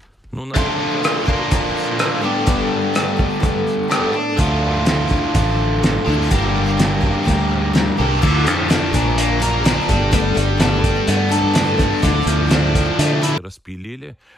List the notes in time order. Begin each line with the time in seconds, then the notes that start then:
0.54 D3 F3 A3 D4 F4 A4, kick, closed hi-hat
1.03 F3 D4 E4 A4, cross-stick, closed hi-hat
1.26 A#2 D3 F3 A#3 D4 A#4, kick
1.30 F4
1.50 F3 A#3 D4 A#4, kick, closed hi-hat
1.99 F3 A#3 D4 A#4, cross-stick, closed hi-hat
2.22 G2 D3 G3 A3 B3 D4 A4
2.26 G4
2.46 G2 D3 A3 B3 D4 A4, kick, closed hi-hat
2.94 A3 B3 D4 A4, cross-stick, closed hi-hat
3.17 A3 B3 D4 A4, kick
3.40 A3 B3 D4 A4, kick, closed hi-hat
3.88 G2 D3 G3 A3 B3 D4 A4, cross-stick, closed hi-hat
3.93 D4 G4
4.13 A3 B3 D4 A4
4.36 D2 D3 F3 A3 D4 F4 A4, kick, closed hi-hat
4.85 F3 D4 E4 A4, snare, closed hi-hat
5.11 D4 E4 A4, kick
5.35 A1 F3 D4 A4, kick, closed hi-hat
5.83 F3 D4 E4 A4, snare, closed hi-hat
6.05 D2 D3 A3 D4 E4 F4 A4
6.09 D4
6.30 G1 G2 D3 G3 A#3 D4 G4 A#4, kick, closed hi-hat
6.78 G3 A#3 D4 A#4, snare, closed hi-hat
7.01 G3 A#3 D4 A#4, kick
7.25 D2 G3 A#3 D4 A#4, kick, closed hi-hat
7.73 G3 A#3 D4 A#4, snare, closed hi-hat
7.97 C2 D3 G3 A#3 D4 G4 A#4
8.02 G2
8.22 D2 D3 F3 D4 E4 A4, kick, crash
8.44 F2 F3 D4 E4 A4, closed hi-hat
8.68 F3 D4 E4 A4, snare, closed hi-hat
8.93 A#1 A#2 D3 F3 A#3 D4 A#4, kick, closed hi-hat
9.18 A#3, closed hi-hat
9.40 F3 A#3 D4 A#4, closed hi-hat
9.64 F3 A#3 D4 A#4, snare, closed hi-hat
9.88 G1 G3 A3 B3 D4 A4, kick, closed hi-hat
10.11 G2 D3 G3 A3 B3 D4 A4, kick, closed hi-hat
10.35 G1 G3 A3 B3 D4 A4, closed hi-hat
10.58 A3 B3 D4 A4, snare, closed hi-hat
10.84 G3, kick, closed hi-hat
11.07 G2 B3, closed hi-hat
11.29 A3 B3 D4 A4, closed hi-hat
11.53 A3 B3 D4 A4, snare, closed hi-hat
11.78 G3 A3 B3 D4 A4, kick, snare, closed hi-hat
12.02 D2 D3 F3 D4 E4 A4, kick, closed hi-hat
12.26 D2 F3 D4 E4 A4, closed hi-hat
12.49 F3 D4 E4 A4, snare, closed hi-hat
12.75 F3, kick, closed hi-hat
12.98 D3 A3, closed hi-hat
13.22 D4 E4 A4, closed hi-hat